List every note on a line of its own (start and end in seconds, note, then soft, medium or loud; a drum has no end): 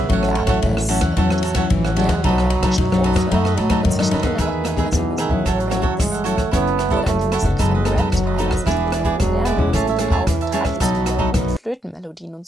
0.00 0.10 B3 loud
0.09 0.44 A1 medium
0.09 0.60 A2 medium
0.09 0.34 F#3 medium
0.09 0.89 A3 loud
0.09 0.35 C#4 medium
0.09 0.35 E4 medium
0.09 0.35 F#4 medium
0.09 0.36 A4 medium
0.09 0.37 C#5 medium
0.09 kick medium
0.09 ride soft
0.13 0.37 F#5 medium
0.23 cross-stick medium
0.35 0.46 F#4 soft
0.35 0.47 A4 soft
0.35 0.48 C#5 soft
0.35 0.48 F#5 medium
0.35 ride soft
0.46 0.59 A1 medium
0.46 0.84 F#3 medium
0.46 0.85 C#4 medium
0.46 0.85 E4 medium
0.46 0.58 F#4 medium
0.46 0.58 A4 medium
0.46 0.58 C#5 medium
0.46 0.59 F#5 medium
0.46 kick medium
0.46 cross-stick medium
0.46 ride soft
0.62 0.98 A1 medium
0.62 1.14 E3 medium
0.62 kick medium
0.62 ride medium
0.77 cross-stick medium
0.88 1.12 F#3 medium
0.88 1.12 C#4 medium
0.88 1.12 E4 medium
0.88 1.02 F#4 medium
0.88 1.02 A4 medium
0.88 1.01 C#5 medium
0.88 1.00 F#5 medium
0.88 ride soft
1.00 1.13 E2 medium
1.00 1.16 A4 soft
1.00 1.15 C#5 soft
1.00 1.15 F#5 soft
1.00 kick medium
1.00 cross-stick medium
1.00 ride soft
1.16 1.63 E2 loud
1.16 1.68 A2 medium
1.16 1.72 F#3 medium
1.16 1.42 F#3 medium
1.16 1.42 C#4 medium
1.16 1.43 E4 medium
1.16 1.29 F#4 medium
1.16 1.30 A4 medium
1.16 1.30 C#5 medium
1.16 1.30 F#5 medium
1.16 kick medium
1.16 ride soft
1.30 1.43 A4 soft
1.30 1.44 C#5 soft
1.30 1.43 F#5 medium
1.30 cross-stick medium
1.43 1.54 F#4 soft
1.43 1.55 A4 soft
1.43 1.55 C#5 medium
1.43 1.56 F#5 medium
1.43 ride medium
1.55 1.92 F#3 medium
1.55 1.92 C#4 medium
1.55 1.93 E4 medium
1.55 1.65 F#4 medium
1.55 1.66 A4 medium
1.55 1.66 C#5 medium
1.55 1.66 F#5 medium
1.55 kick medium
1.55 cross-stick medium
1.55 ride medium
1.70 2.05 A1 medium
1.70 2.21 E3 medium
1.70 1.98 E3 medium
1.70 kick medium
1.70 ride soft
1.85 1.96 A4 soft
1.85 1.97 C#5 soft
1.85 1.97 F#5 medium
1.85 cross-stick medium
1.96 2.12 F#3 medium
1.96 2.26 G#3 medium
1.96 2.13 C#4 medium
1.96 2.13 E4 medium
1.96 2.09 F#4 medium
1.96 2.10 A4 medium
1.96 2.10 C#5 medium
1.96 2.09 F#5 medium
1.96 ride medium
2.08 2.20 E2 medium
2.08 2.23 C#5 soft
2.08 2.23 F#5 soft
2.08 kick medium
2.08 cross-stick medium
2.08 ride soft
2.12 2.24 A4 soft
2.24 2.59 B1 medium
2.24 2.75 B2 medium
2.24 2.78 F#3 loud
2.24 2.50 F#3 medium
2.24 2.50 A3 medium
2.24 2.49 D#4 medium
2.24 2.50 D#4 medium
2.24 2.49 A4 medium
2.24 2.50 B4 medium
2.24 2.51 D#5 medium
2.24 kick medium
2.24 ride soft
2.38 cross-stick medium
2.50 2.63 D#4 medium
2.50 2.63 A4 soft
2.50 2.63 B4 medium
2.50 2.64 D#5 medium
2.50 ride medium
2.61 2.74 B1 medium
2.61 2.86 F#3 medium
2.61 2.86 A3 medium
2.61 2.73 D#4 medium
2.61 2.87 D#4 medium
2.61 2.73 A4 medium
2.61 2.73 B4 medium
2.61 2.74 D#5 medium
2.61 kick medium
2.61 cross-stick medium
2.61 ride soft
2.78 3.12 B1 medium
2.78 3.29 F#2 medium
2.78 3.33 F#3 medium
2.78 kick medium
2.78 ride medium
2.91 3.27 F#3 medium
2.91 3.27 A3 medium
2.91 3.28 D#4 medium
2.91 cross-stick medium
3.03 3.16 D#4 medium
3.03 3.17 A4 medium
3.03 3.16 B4 medium
3.03 3.15 D#5 medium
3.03 ride soft
3.15 3.28 F#2 medium
3.15 3.30 A4 soft
3.15 3.30 B4 soft
3.15 3.29 D#5 soft
3.15 kick medium
3.15 cross-stick medium
3.15 ride soft
3.31 3.54 F#2 loud
3.31 3.82 B2 medium
3.31 3.56 F#3 medium
3.31 3.59 A3 medium
3.31 3.57 A3 medium
3.31 3.44 D#4 medium
3.31 3.57 D#4 medium
3.31 3.44 A4 medium
3.31 3.45 B4 medium
3.31 3.45 D#5 medium
3.31 kick medium
3.31 ride soft
3.45 3.57 A4 soft
3.45 3.57 B4 soft
3.45 3.58 D#5 medium
3.45 cross-stick medium
3.57 3.82 A2 medium
3.57 3.87 F#3 medium
3.57 3.69 D#4 soft
3.57 3.70 A4 soft
3.57 3.71 B4 soft
3.57 3.71 D#5 medium
3.57 ride soft
3.70 3.93 F#3 medium
3.70 3.94 A3 medium
3.70 3.80 D#4 medium
3.70 3.94 D#4 medium
3.70 3.80 A4 medium
3.70 3.81 B4 medium
3.70 3.81 D#5 medium
3.70 kick medium
3.70 cross-stick medium
3.70 ride soft
3.85 4.36 F#2 medium
3.85 4.09 G#2 medium
3.85 4.39 D#3 medium
3.85 kick medium
3.85 ride soft
3.99 4.21 F#3 medium
3.99 4.21 A3 medium
3.99 4.21 D#4 medium
3.99 4.11 A4 soft
3.99 4.12 B4 soft
3.99 4.11 D#5 soft
3.99 cross-stick medium
4.11 4.36 F#2 medium
4.11 4.24 D#4 medium
4.11 4.24 A4 medium
4.11 4.23 B4 medium
4.11 4.22 D#5 medium
4.11 ride soft
4.23 4.73 B3 medium
4.23 4.73 D#4 medium
4.23 4.74 G#4 medium
4.23 4.38 A4 soft
4.23 4.37 B4 soft
4.23 4.37 D#5 soft
4.23 kick medium
4.23 cross-stick medium
4.23 ride soft
4.38 4.84 E2 medium
4.38 4.95 D#3 medium
4.38 4.63 D#4 medium
4.38 4.64 G#4 medium
4.38 4.65 B4 medium
4.38 4.65 E5 medium
4.38 kick medium
4.38 cross-stick medium
4.38 closed hi-hat medium
4.64 4.77 D#4 soft
4.64 4.77 G#4 soft
4.64 4.78 B4 medium
4.64 4.78 E5 soft
4.64 cross-stick medium
4.64 closed hi-hat soft
4.76 4.87 B3 medium
4.76 4.87 D#4 medium
4.76 4.87 G#4 medium
4.76 4.88 G#4 medium
4.76 4.88 B4 medium
4.76 4.88 E5 medium
4.76 kick medium
4.76 closed hi-hat soft
4.91 5.26 E2 medium
4.91 5.43 B2 soft
4.91 5.21 E3 medium
4.91 5.17 B3 soft
4.91 5.17 D#4 medium
4.91 5.17 G#4 medium
4.91 kick medium
4.91 cross-stick medium
4.91 closed hi-hat medium
5.18 5.46 D#3 medium
5.18 5.31 D#4 medium
5.18 5.32 G#4 medium
5.18 5.31 B4 medium
5.18 5.29 E5 medium
5.18 cross-stick medium
5.18 closed hi-hat soft
5.29 5.42 E2 medium
5.29 5.67 F#3 medium
5.29 5.67 C#4 medium
5.29 5.67 E4 medium
5.29 5.45 G#4 soft
5.29 5.44 B4 soft
5.29 5.44 E5 soft
5.29 kick medium
5.45 5.80 A1 loud
5.45 5.96 A2 medium
5.45 6.01 F#3 medium
5.45 5.58 F#4 medium
5.45 5.58 A4 medium
5.45 5.58 C#5 medium
5.45 5.57 F#5 medium
5.45 kick medium
5.45 cross-stick medium
5.45 closed hi-hat medium
5.58 5.69 A4 soft
5.58 5.70 C#5 soft
5.58 5.70 F#5 soft
5.58 closed hi-hat soft
5.70 6.06 F#3 medium
5.70 6.06 C#4 soft
5.70 6.06 E4 medium
5.70 5.81 F#4 soft
5.70 5.81 A4 soft
5.70 5.82 C#5 soft
5.70 5.82 F#5 soft
5.70 cross-stick medium
5.70 closed hi-hat soft
5.82 5.95 E2 medium
5.82 5.93 F#4 medium
5.82 5.93 A4 medium
5.82 5.93 C#5 medium
5.82 5.94 F#5 medium
5.82 kick medium
5.99 6.45 G1 medium
5.99 6.50 E3 medium
5.99 6.27 G#3 medium
5.99 kick medium
5.99 cross-stick medium
5.99 closed hi-hat medium
6.12 6.23 A4 soft
6.12 6.24 C#5 soft
6.12 6.24 F#5 soft
6.12 closed hi-hat soft
6.24 6.41 F#3 medium
6.24 6.52 A3 medium
6.24 6.41 C#4 medium
6.24 6.41 E4 medium
6.24 6.37 F#4 medium
6.24 6.37 A4 medium
6.24 6.36 C#5 medium
6.24 6.35 F#5 medium
6.24 closed hi-hat soft
6.36 6.51 A4 soft
6.36 6.50 C#5 soft
6.36 6.50 F#5 medium
6.36 kick medium
6.36 cross-stick medium
6.36 closed hi-hat soft
6.51 6.99 F#1 medium
6.51 7.03 F#3 medium
6.51 7.03 B3 loud
6.51 6.77 C#4 medium
6.51 6.77 E4 medium
6.51 6.78 E4 medium
6.51 6.77 A4 medium
6.51 6.78 A4 medium
6.51 6.79 C#5 medium
6.51 6.79 F#5 medium
6.51 kick medium
6.51 cross-stick medium
6.51 closed hi-hat medium
6.67 closed hi-hat soft
6.78 6.89 E4 soft
6.78 6.90 A4 soft
6.78 6.91 C#5 medium
6.78 6.91 F#5 medium
6.78 cross-stick medium
6.78 closed hi-hat soft
6.91 7.41 C#4 medium
6.91 7.01 E4 medium
6.91 7.42 E4 medium
6.91 7.01 A4 medium
6.91 7.42 A4 medium
6.91 7.01 C#5 medium
6.91 7.02 F#5 medium
6.91 kick medium
7.05 7.41 F#1 medium
7.05 7.57 C#3 medium
7.05 7.43 A3 loud
7.05 kick medium
7.05 cross-stick medium
7.05 closed hi-hat medium
7.21 closed hi-hat soft
7.32 7.45 E4 medium
7.32 7.45 A4 medium
7.32 7.44 C#5 medium
7.32 7.43 F#5 medium
7.32 cross-stick medium
7.32 closed hi-hat soft
7.42 7.56 F#1 medium
7.42 7.81 B3 medium
7.42 7.82 D#4 soft
7.42 7.82 A4 medium
7.42 7.59 A4 soft
7.42 7.58 C#5 soft
7.42 7.58 F#5 soft
7.42 kick medium
7.42 closed hi-hat soft
7.58 7.94 F#1 medium
7.58 8.11 F#3 medium
7.58 8.13 G#3 medium
7.58 7.72 D#4 medium
7.58 7.72 A4 medium
7.58 7.73 B4 medium
7.58 7.73 D#5 medium
7.58 kick medium
7.58 cross-stick medium
7.58 closed hi-hat soft
7.74 7.85 A4 soft
7.74 7.86 B4 soft
7.74 7.86 D#5 soft
7.85 8.20 B3 medium
7.85 7.96 D#4 soft
7.85 8.21 D#4 soft
7.85 7.97 A4 soft
7.85 8.21 A4 medium
7.85 7.98 B4 soft
7.85 7.98 D#5 medium
7.85 cross-stick medium
7.85 closed hi-hat soft
7.96 8.09 F#2 medium
7.96 8.08 D#4 medium
7.96 8.08 A4 medium
7.96 8.08 B4 medium
7.96 8.09 D#5 medium
7.96 kick medium
7.96 closed hi-hat soft
8.11 8.59 F#1 medium
8.11 8.67 F#3 medium
8.11 8.64 F#3 medium
8.11 kick medium
8.11 cross-stick medium
8.11 closed hi-hat medium
8.27 8.38 A4 soft
8.27 8.39 B4 soft
8.27 8.39 D#5 soft
8.38 8.55 B3 medium
8.38 8.51 D#4 medium
8.38 8.55 D#4 medium
8.38 8.52 A4 medium
8.38 8.56 A4 medium
8.38 8.52 B4 medium
8.38 8.51 D#5 medium
8.38 closed hi-hat soft
8.51 8.66 A4 soft
8.51 8.66 B4 soft
8.51 8.65 D#5 soft
8.51 kick medium
8.51 cross-stick medium
8.66 9.12 E1 medium
8.66 9.20 E3 medium
8.66 9.18 E3 medium
8.66 9.03 B3 medium
8.66 9.03 D4 medium
8.66 8.91 E4 medium
8.66 8.92 G#4 medium
8.66 9.03 G#4 medium
8.66 8.92 B4 medium
8.66 8.93 D5 medium
8.66 kick medium
8.66 cross-stick medium
8.66 closed hi-hat medium
8.92 9.03 E4 soft
8.92 9.04 G#4 soft
8.92 9.04 B4 soft
8.92 9.05 D5 soft
8.92 cross-stick medium
8.92 closed hi-hat soft
9.05 9.15 B3 medium
9.05 9.15 D4 medium
9.05 9.15 E4 medium
9.05 9.15 G#4 medium
9.05 9.15 B4 medium
9.05 9.16 D5 medium
9.05 kick medium
9.05 closed hi-hat soft
9.19 9.54 E1 medium
9.19 9.71 B2 medium
9.19 9.47 F#3 medium
9.19 9.45 B3 soft
9.19 9.46 D4 medium
9.19 9.46 G#4 medium
9.19 kick medium
9.19 cross-stick medium
9.19 closed hi-hat medium
9.45 9.72 G#3 medium
9.45 9.59 E4 medium
9.45 9.59 G#4 medium
9.45 9.59 B4 medium
9.45 9.58 D5 medium
9.45 cross-stick medium
9.45 closed hi-hat soft
9.56 9.70 E1 medium
9.56 9.95 G#3 soft
9.56 9.95 C#4 medium
9.56 9.95 E4 medium
9.56 9.73 B4 soft
9.56 9.72 D5 soft
9.56 kick medium
9.61 9.73 G#4 soft
9.72 10.08 A1 medium
9.72 10.24 A2 medium
9.72 10.23 A3 medium
9.72 9.86 G#4 medium
9.72 9.87 C#5 medium
9.72 9.87 E5 medium
9.72 9.87 A5 medium
9.72 kick medium
9.72 cross-stick medium
9.72 closed hi-hat medium
9.87 9.99 C#5 soft
9.87 9.99 E5 soft
9.87 10.00 A5 soft
9.87 closed hi-hat soft
9.99 10.34 G#3 soft
9.99 10.35 C#4 soft
9.99 10.35 E4 medium
9.99 10.10 G#4 soft
9.99 10.11 C#5 soft
9.99 10.11 E5 soft
9.99 10.12 A5 medium
9.99 cross-stick medium
9.99 closed hi-hat medium
10.10 10.23 E2 medium
10.10 10.22 G#4 medium
10.10 10.22 C#5 medium
10.10 10.22 E5 medium
10.10 10.22 A5 medium
10.10 kick medium
10.26 10.73 E2 medium
10.26 10.80 E3 medium
10.26 10.79 E3 soft
10.26 kick medium
10.26 cross-stick medium
10.26 closed hi-hat medium
10.41 10.52 C#5 soft
10.41 10.53 E5 soft
10.41 10.53 A5 soft
10.41 closed hi-hat soft
10.52 10.76 G#3 medium
10.52 10.76 C#4 medium
10.52 10.76 E4 medium
10.52 10.66 G#4 medium
10.52 10.66 C#5 medium
10.52 10.65 E5 medium
10.52 10.63 A5 medium
10.52 closed hi-hat medium
10.64 10.80 C#5 soft
10.64 10.79 E5 soft
10.64 10.78 A5 soft
10.64 kick medium
10.64 cross-stick medium
10.64 closed hi-hat soft
10.79 11.26 B1 medium
10.79 11.31 B2 soft
10.79 11.34 F#3 medium
10.79 11.17 F#3 medium
10.79 11.17 A3 medium
10.79 11.04 D#4 medium
10.79 11.17 D#4 medium
10.79 11.05 A4 medium
10.79 11.06 B4 medium
10.79 11.06 D#5 medium
10.79 kick medium
10.79 cross-stick medium
10.79 closed hi-hat medium
10.94 closed hi-hat soft
11.05 11.17 D#4 soft
11.05 11.18 A4 soft
11.05 11.18 B4 medium
11.05 11.19 D#5 medium
11.05 cross-stick medium
11.05 closed hi-hat medium
11.18 11.29 F#3 medium
11.18 11.29 A3 medium
11.18 11.29 D#4 medium
11.18 11.29 A4 medium
11.18 11.29 B4 medium
11.18 11.29 D#5 medium
11.18 kick medium
11.33 11.57 B1 medium
11.33 11.57 F#2 medium
11.33 11.57 F#3 medium
11.33 11.57 A3 medium
11.33 11.57 B3 medium
11.33 11.57 D#4 soft
11.33 kick medium
11.33 cross-stick medium
11.33 closed hi-hat medium
11.48 closed hi-hat soft